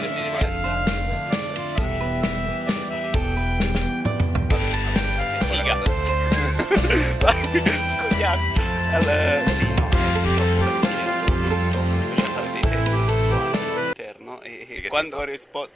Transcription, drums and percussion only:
0.41 kick medium
0.41 ride medium
0.87 snare medium
0.87 ride medium
1.32 snare medium
1.32 ride medium
1.56 ride medium
1.78 kick loud
1.78 ride medium
2.23 snare medium
2.23 ride soft
2.69 snare medium
2.69 ride soft
3.14 kick medium
3.14 ride medium
3.60 snare soft
3.75 snare soft
4.05 mid tom medium
4.20 mid tom medium
4.35 floor tom medium
4.50 kick loud
4.50 crash medium
4.50 shaker medium
4.73 ride medium
4.73 shaker soft
4.96 snare medium
4.96 ride medium
4.96 shaker soft
5.18 shaker medium
5.41 snare medium
5.41 ride soft
5.85 kick loud
5.85 ride medium
5.85 shaker medium
6.08 shaker soft
6.31 snare medium
6.31 ride medium
6.31 shaker soft
6.54 shaker medium
6.76 snare medium
6.76 ride medium
7.20 kick loud
7.20 ride medium
7.20 shaker medium
7.44 ride medium
7.44 shaker soft
7.66 snare medium
7.66 ride medium
7.66 shaker soft
7.89 shaker medium
8.11 snare medium
8.11 ride medium
8.56 kick loud
8.56 ride medium
8.56 shaker medium
8.80 shaker soft
9.01 snare medium
9.01 ride medium
9.01 shaker soft
9.36 shaker soft
9.47 snare medium
9.47 shaker soft
9.62 mid tom medium
9.78 floor tom loud
9.93 kick loud
9.93 crash loud
9.93 shaker medium
10.15 ride medium
10.38 ride medium
10.60 shaker loud
10.83 snare medium
10.83 ride medium
11.28 kick loud
11.28 ride medium
11.28 shaker medium
11.73 ride medium
11.95 shaker medium
12.18 snare medium
12.18 ride medium
12.63 kick loud
12.63 ride medium
12.63 shaker medium
12.86 ride medium
13.09 ride medium
13.31 shaker medium
13.54 snare medium
13.54 ride medium

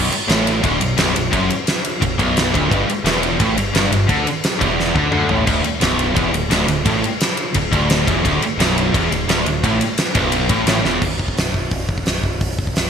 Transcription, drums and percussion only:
0.12 ride medium
0.29 snare loud
0.29 ride loud
0.47 ride medium
0.64 kick loud
0.64 ride loud
0.81 ride medium
0.98 snare loud
0.98 ride loud
1.16 ride medium
1.33 kick loud
1.33 ride loud
1.50 ride medium
1.67 snare loud
1.67 ride loud
1.85 ride medium
2.02 kick medium
2.02 ride loud
2.19 kick loud
2.19 ride medium
2.37 snare loud
2.37 ride loud
2.54 kick loud
2.54 ride medium
2.71 kick loud
2.71 ride medium
2.90 ride medium
3.06 snare loud
3.06 ride loud
3.23 ride medium
3.40 kick loud
3.40 ride loud
3.58 ride medium
3.75 snare loud
3.75 ride loud
3.92 ride medium
4.09 kick loud
4.09 ride loud
4.27 ride medium
4.44 snare loud
4.44 ride loud
4.61 kick loud
4.61 ride medium
4.80 snare medium
4.96 kick loud
5.12 mid tom medium
5.29 floor tom medium
5.47 kick loud
5.47 crash loud
5.64 ride medium
5.81 snare loud
5.81 ride loud
5.99 ride medium
6.16 kick loud
6.16 ride medium
6.34 ride medium
6.51 snare loud
6.51 ride loud
6.68 ride medium
6.86 kick loud
6.86 ride loud
7.04 ride medium
7.20 snare loud
7.20 ride loud
7.37 ride medium
7.54 kick medium
7.54 ride loud
7.73 kick loud
7.73 ride medium
7.90 snare loud
7.90 ride loud
8.07 kick loud
8.07 ride medium
8.25 kick loud
8.25 ride medium
8.42 ride medium
8.60 snare loud
8.60 ride loud
8.78 ride medium
8.94 kick loud
8.94 ride loud
9.12 ride medium
9.29 snare loud
9.29 ride loud
9.46 ride medium
9.64 kick loud
9.64 ride loud
9.81 ride medium
9.98 snare loud
9.98 ride loud
10.15 kick loud
10.15 ride medium
10.32 ride loud
10.49 kick loud
10.49 ride medium
10.67 snare loud
10.67 ride loud
10.85 snare medium
11.02 kick loud
11.02 crash medium
11.19 kick medium
11.28 kick medium
11.37 snare loud
11.37 open hi-hat medium
11.54 kick medium
11.71 kick loud
11.71 open hi-hat medium
11.89 kick medium
11.98 kick medium
12.06 snare loud
12.06 open hi-hat medium
12.24 kick medium
12.41 kick loud
12.41 open hi-hat medium
12.59 kick medium
12.67 kick medium
12.76 snare loud
12.76 open hi-hat medium

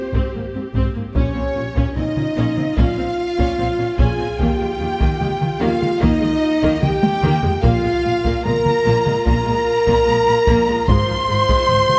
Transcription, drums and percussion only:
0.13 taiko medium
0.74 taiko medium
1.15 taiko loud
1.76 taiko medium
1.97 taiko mid medium
2.17 taiko mid medium
2.57 taiko mid medium
2.77 taiko medium
3.38 taiko medium
3.99 taiko medium
4.39 taiko loud
5.01 taiko medium
5.21 taiko mid medium
5.41 taiko mid medium
5.82 taiko mid soft
6.02 taiko loud
6.63 taiko medium
6.83 taiko mid medium
7.03 taiko high loud
7.23 taiko mid loud
7.44 taiko low loud
7.64 taiko loud
8.25 taiko medium
8.46 taiko mid medium
8.66 taiko mid medium
9.06 taiko mid medium
9.26 taiko medium
9.87 taiko medium
10.47 taiko medium
10.88 taiko loud
11.49 taiko medium
11.69 taiko mid medium
11.89 taiko mid medium

